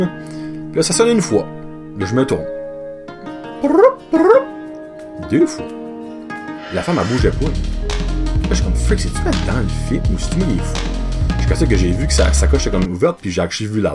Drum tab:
HH |--------------------------------|--------------------------------|--------------------------------|--------------------------------|
CP |--------------------------------|--------------------------------|--------------------------------|--------------------------------|
SD |--------------------------------|--------------------------------|--------------------------------|--------------------------------|
BD |--------------------------------|--------------------------------|--------------------------------|--------------------------------|

HH |--------------------------------|x--x-x--x-o-o---x---x---x---x---|x---xx--x-o-x---x---x---x---x---|x---xx--x-o-o---x---x---x---x---|
CP |--------------------------------|----------------x---------------|----------------x---------------|----------------x---------------|
SD |--------------------------------|------o-----------o---------o-o-|------o-----------o-------------|------o-----------o---------o-o-|
BD |--------------------------------|o-------------------------o-----|o-------------------------------|o-------------------------o-----|

HH |x---xx-x--o-o---x---x---x---xxx-|
CP |----------------x---------------|
SD |------o-----------o-----------o-|
BD |o-----------o-------------------|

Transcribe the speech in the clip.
Là. Puis là, ça sonne une fois. Là, je me tourne. Deux fois. La femme, elle bougeait pas. Là, je suis comme, frick, c'est-tu dans le film ou c'est-tu moi qui est fou? Jusqu'à ça que j'ai vu que sa, coche était comme ouverte, puis j'ai vu la